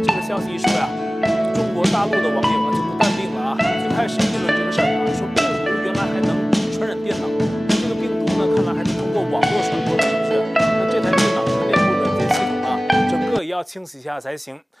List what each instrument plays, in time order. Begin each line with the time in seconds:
Already playing: steel-string acoustic guitar E3 A3 E4
0.08 upright bass D2, steel-string acoustic guitar D2 F#4, twelve-string acoustic guitar D3 E3 A3 E4 F#4, clean electric guitar A5, kick, floor tom
0.37 upright bass A1, twelve-string acoustic guitar E4 F#4, steel-string acoustic guitar F#4, floor tom
0.41 twelve-string acoustic guitar A3
0.64 steel-string acoustic guitar D3, twelve-string acoustic guitar E3, clean electric guitar F#5, kick, snare
0.69 twelve-string acoustic guitar A3 E4 F#4
0.81 floor tom
0.97 steel-string acoustic guitar A3, twelve-string acoustic guitar A3 E4 F#4
1.23 upright bass A1, steel-string acoustic guitar A2, twelve-string acoustic guitar D3 E3 A3, clean electric guitar E5, kick, floor tom
1.27 twelve-string acoustic guitar E4 F#4, steel-string acoustic guitar F#4
1.55 twelve-string acoustic guitar A3 E4 F#4, steel-string acoustic guitar F#4, floor tom, mid tom
1.84 upright bass A1, steel-string acoustic guitar D3 A3, twelve-string acoustic guitar E3 A3 E4 F#4, kick, snare
1.98 floor tom
2.13 twelve-string acoustic guitar A3 E4 F#4, steel-string acoustic guitar F#4, clean electric guitar D5
2.43 steel-string acoustic guitar D2 F#4, upright bass D2, twelve-string acoustic guitar D3 E3 A3 E4 F#4, clean electric guitar B5, kick, floor tom
2.72 upright bass A1, twelve-string acoustic guitar A3 E4 F#4, steel-string acoustic guitar F#4, floor tom
3.01 steel-string acoustic guitar D3, twelve-string acoustic guitar E3 A3 E4 F#4, clean electric guitar A5, kick, snare
3.17 floor tom
3.32 steel-string acoustic guitar A3, twelve-string acoustic guitar A3 E4 F#4
3.59 upright bass A1, steel-string acoustic guitar A2 F#4, twelve-string acoustic guitar D3 E3 A3 E4 F#4, clean electric guitar F#5, kick, floor tom
3.89 twelve-string acoustic guitar A3 E4 F#4, steel-string acoustic guitar F#4, floor tom, mid tom
4.18 upright bass E2, steel-string acoustic guitar D3 G3, twelve-string acoustic guitar E3 A3 E4 F#4, kick, snare
4.33 steel-string acoustic guitar A3, floor tom
4.49 twelve-string acoustic guitar A3 E4 F#4, steel-string acoustic guitar F#4, clean electric guitar D5
4.77 upright bass A1, twelve-string acoustic guitar A2 D3 E3 A3 E4 A4, steel-string acoustic guitar A2 D4, clean electric guitar F#5, kick, floor tom
5.06 upright bass E2, twelve-string acoustic guitar E3 A3 E4 A4, steel-string acoustic guitar D4, floor tom
5.36 steel-string acoustic guitar D3, twelve-string acoustic guitar E3 A3 E4 A4, clean electric guitar E5, kick, snare
5.51 floor tom
5.66 twelve-string acoustic guitar E3 A3 E4 A4, steel-string acoustic guitar A3, clean electric guitar D5
5.94 upright bass E2, steel-string acoustic guitar E2 D4, twelve-string acoustic guitar A2 D3 E3 A3 E4 A4, kick, floor tom
6.23 twelve-string acoustic guitar E3 A3 E4 A4, steel-string acoustic guitar D4, floor tom, mid tom
6.52 upright bass E2, steel-string acoustic guitar D3 A3, twelve-string acoustic guitar E3 A3 E4 A4, kick, snare
6.67 floor tom
6.81 twelve-string acoustic guitar E3 A3 E4 A4, steel-string acoustic guitar D4
7.11 upright bass A1, twelve-string acoustic guitar A2 D3 E3 A3 E4 A4, steel-string acoustic guitar A2 D4, kick, floor tom
7.40 upright bass E2, twelve-string acoustic guitar E3 A3 E4 A4, steel-string acoustic guitar D4, floor tom, mid tom
7.69 steel-string acoustic guitar D3, twelve-string acoustic guitar E3 A3 E4 A4, kick, snare
7.83 floor tom
7.98 twelve-string acoustic guitar E3 A3 E4 A4, steel-string acoustic guitar A3
8.27 steel-string acoustic guitar E2 D4, upright bass E2, twelve-string acoustic guitar A2 D3 E3 A3 E4 A4, kick, floor tom
8.56 twelve-string acoustic guitar E3 A3 E4 A4, steel-string acoustic guitar D4, floor tom, mid tom
8.84 upright bass D2, steel-string acoustic guitar D3 A3, twelve-string acoustic guitar E3 A3 E4 A4, kick
8.99 upright bass C#2, floor tom
9.13 upright bass B1, twelve-string acoustic guitar E3 A3 E4 A4, steel-string acoustic guitar D4
9.29 upright bass A1
9.42 upright bass A1, twelve-string acoustic guitar A3 C#4 E4 B4, five-string banjo A4, clean electric guitar F#5, kick, floor tom, crash
9.58 five-string banjo C#4
9.71 upright bass A1, five-string banjo B3, twelve-string acoustic guitar C#4 E4 B4, floor tom
9.86 five-string banjo A4, floor tom
9.99 twelve-string acoustic guitar A3 C#4 E4 B4, five-string banjo C#4, clean electric guitar E5, clap
10.30 twelve-string acoustic guitar C#4 E4 B4, five-string banjo A4
10.45 five-string banjo C#4
10.56 upright bass A1, twelve-string acoustic guitar A3, five-string banjo B3, clean electric guitar E5, kick, floor tom
10.60 twelve-string acoustic guitar C#4 E4 B4
10.75 five-string banjo A4
10.88 five-string banjo C#4, twelve-string acoustic guitar C#4 E4 B4
11.03 five-string banjo B3, floor tom
11.13 clean electric guitar C#5
11.17 twelve-string acoustic guitar A3 C#4 E4 B4, five-string banjo A4, snare, clap, mid tom
11.32 five-string banjo C#4
11.46 five-string banjo B3, twelve-string acoustic guitar C#4 E4 B4, kick, floor tom, mid tom
11.62 five-string banjo A4
11.73 upright bass G1, twelve-string acoustic guitar G3 B3, five-string banjo G4, clean electric guitar D5, kick, floor tom
11.78 twelve-string acoustic guitar D4 A4
11.92 five-string banjo B3
12.05 upright bass G1, twelve-string acoustic guitar D4 A4, five-string banjo A4, floor tom
12.10 twelve-string acoustic guitar B3
12.20 five-string banjo G4, floor tom
12.31 clean electric guitar F#5, clap
12.35 twelve-string acoustic guitar G3 B3 D4 A4, five-string banjo B3
12.50 five-string banjo A4
12.63 twelve-string acoustic guitar D4 A4, five-string banjo G4
12.68 twelve-string acoustic guitar B3
12.78 five-string banjo B3
12.90 upright bass G1, twelve-string acoustic guitar G3 B3 D4 A4, five-string banjo A4, clean electric guitar G5, kick, floor tom
13.07 five-string banjo G4
13.21 five-string banjo B3, twelve-string acoustic guitar B3 D4 A4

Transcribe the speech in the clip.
这个消息一出呀。中国大陆的网友啊就不淡定了啊，就开始议论这个事儿啊，说病毒原来还能传染电脑，那这个病毒呢，看来还能通过网络传播了，是不是？那这台电脑的内部软件系统啊，整个也要清洗一下才行，